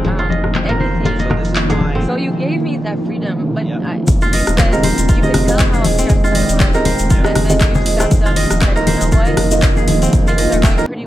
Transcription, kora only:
Already playing: C4 F4 G#4 D#5
0.19 F4
0.30 D#5
0.55 C4
0.69 A#4
0.80 C5
1.06 F4
1.20 D#5
1.70 G#4
1.95 C4
4.22 F4
4.33 D#5
4.59 C4
4.73 A#4
4.84 C5
5.09 F4
5.23 D#5
5.73 G#4
5.99 C4
6.24 F4
6.35 D#5
6.60 C4
6.74 A#4
6.85 C5
7.11 F4
7.25 D#5
7.75 G#4
8.00 C4
8.26 F4
8.36 D#5
8.62 C4
8.76 A#4
8.87 C5
9.12 F4
9.27 D#5
9.77 G#4
10.02 C4
10.28 F4
10.38 D#5
10.64 C4
10.78 A#4

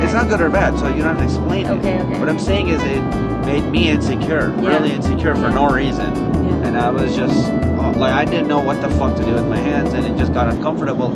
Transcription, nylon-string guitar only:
Already playing: D3 A3 B3 F#4
0.20 A3 B3 F#4
0.53 C3 F#3 E4
0.99 B3 E4
1.17 G2
1.48 F#3 B3 E4
1.82 B2 G#3 D4 E4
2.28 G#3 D4 E4
2.47 B2
2.78 G#3 D4 E4
3.11 A2 G3 C#4 E4
3.57 G3 C#4 E4
3.76 E3
4.06 G3 C#4 E4
4.39 D3 A3 C4 F#4
4.85 A3 C4 F#4
5.04 A2
5.35 A3 C4 F#4
5.68 D3 A3 C4 F#4
6.15 A3 C4 F#4
6.33 A2
6.65 A3 C4 F#4
6.97 D3 A3 B3 F#4
7.43 A3 B3 F#4
7.62 A2
7.79 A3 B3 F#4
8.08 A3 B3 F#4
8.26 D3 A3 B3 F#4
8.71 A3 B3 F#4
8.90 A2
9.06 A3 B3 F#4
9.54 D3 G3 B3 F#4
9.85 G3 B3 F#4
10.19 D3
10.50 G3 B3 F#4

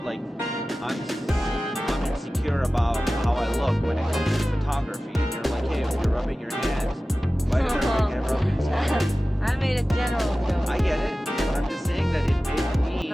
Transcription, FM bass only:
2.48 F1
3.67 G#1
4.27 G#1
7.23 F1
8.42 G1
9.01 G1
9.61 G1
11.98 F1

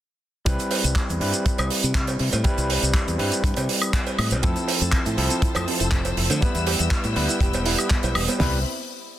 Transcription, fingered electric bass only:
0.46 C2
0.84 C2
1.09 E2
1.21 G2
1.59 C2
1.84 C3
2.20 C3
2.33 A2
2.45 muted fingered electric bass stroke
2.58 C2
2.83 C2
3.08 E2
3.19 G2
3.44 G2
3.57 C3
4.19 A2
4.31 C2
4.44 F2
4.81 F2
5.06 A2
5.18 C2
5.42 muted fingered electric bass stroke
5.56 F2
5.80 F1
6.17 F1
6.30 D3
6.55 E2
6.80 E2
7.04 A2
7.16 D2
7.41 E1
8.04 B1
8.15 E1
8.40 C2

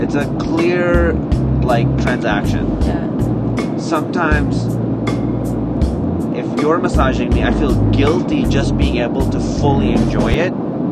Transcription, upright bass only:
Already playing: A#1
0.43 F2
0.95 D2
1.32 C2
1.69 C2
2.30 muted upright bass stroke
2.44 G1
3.19 A#1
4.32 A#1
5.82 F2
6.95 A#1
7.32 G#1
7.70 G#1
8.31 muted upright bass stroke
8.44 F1
9.20 G1
9.57 F1
9.95 F1

